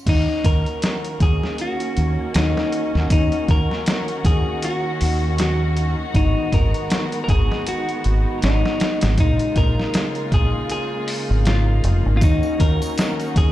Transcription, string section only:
0, 0, Header, 1, 2, 480
1, 0, Start_track
1, 0, Key_signature, -6, "minor"
1, 0, Tempo, 759494
1, 44, Time_signature, 4, 2, 24, 8
1, 8541, End_track
2, 0, Start_track
2, 0, Title_t, "String section"
2, 0, Program_c, 0, 48
2, 38, Note_on_c, 0, 58, 70
2, 38, Note_on_c, 0, 66, 92
2, 39, Note_on_c, 0, 51, 80
2, 40, Note_on_c, 0, 61, 78
2, 3855, Note_off_c, 0, 58, 0
2, 3856, Note_off_c, 0, 61, 0
2, 3895, Note_on_c, 0, 56, 78
2, 3895, Note_on_c, 0, 59, 77
2, 5775, Note_off_c, 0, 66, 0
2, 5776, Note_off_c, 0, 51, 0
2, 5790, Note_off_c, 0, 59, 0
2, 5808, Note_on_c, 0, 49, 80
2, 5808, Note_on_c, 0, 65, 90
2, 5810, Note_on_c, 0, 58, 77
2, 7704, Note_off_c, 0, 56, 0
2, 7706, Note_off_c, 0, 65, 0
2, 7707, Note_off_c, 0, 49, 0
2, 7719, Note_on_c, 0, 61, 76
2, 7720, Note_on_c, 0, 66, 95
2, 7724, Note_on_c, 0, 51, 82
2, 8541, Note_off_c, 0, 51, 0
2, 8541, Note_off_c, 0, 58, 0
2, 8541, Note_off_c, 0, 61, 0
2, 8541, Note_off_c, 0, 66, 0
2, 8541, End_track
0, 0, End_of_file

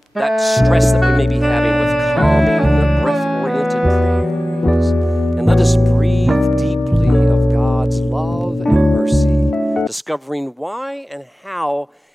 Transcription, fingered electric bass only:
0, 0, Header, 1, 3, 480
1, 0, Start_track
1, 0, Key_signature, 2, "minor"
1, 0, Tempo, 810811
1, 355, Time_signature, 4, 2, 24, 8
1, 5845, End_track
2, 0, Start_track
2, 0, Title_t, "Fingered electric bass"
2, 0, Program_c, 0, 33
2, 358, Note_on_c, 0, 35, 99
2, 1079, Note_off_c, 0, 35, 0
2, 1079, Note_on_c, 0, 33, 70
2, 1284, Note_off_c, 0, 33, 0
2, 1319, Note_on_c, 0, 38, 89
2, 1437, Note_off_c, 0, 38, 0
2, 1560, Note_on_c, 0, 37, 85
2, 1765, Note_off_c, 0, 37, 0
2, 2278, Note_on_c, 0, 40, 103
2, 2483, Note_off_c, 0, 40, 0
2, 2760, Note_on_c, 0, 40, 96
2, 3171, Note_off_c, 0, 40, 0
2, 3239, Note_on_c, 0, 33, 103
2, 3719, Note_off_c, 0, 33, 0
2, 3719, Note_on_c, 0, 36, 91
2, 4044, Note_off_c, 0, 36, 0
2, 4096, Note_on_c, 0, 33, 99
2, 4198, Note_off_c, 0, 33, 0
2, 4198, Note_on_c, 0, 35, 99
2, 4920, Note_off_c, 0, 35, 0
2, 4920, Note_on_c, 0, 33, 84
2, 5124, Note_off_c, 0, 33, 0
2, 5159, Note_on_c, 0, 38, 90
2, 5277, Note_off_c, 0, 38, 0
2, 5400, Note_on_c, 0, 37, 85
2, 5604, Note_off_c, 0, 37, 0
2, 5845, End_track
3, 0, Start_track
3, 0, Title_t, "Muted fingered electric bass strokes"
3, 1459, Note_on_c, 9, 29, 48
3, 1518, Note_off_c, 9, 29, 0
3, 5299, Note_on_c, 9, 29, 49
3, 5358, Note_off_c, 9, 29, 0
3, 5845, End_track
0, 0, End_of_file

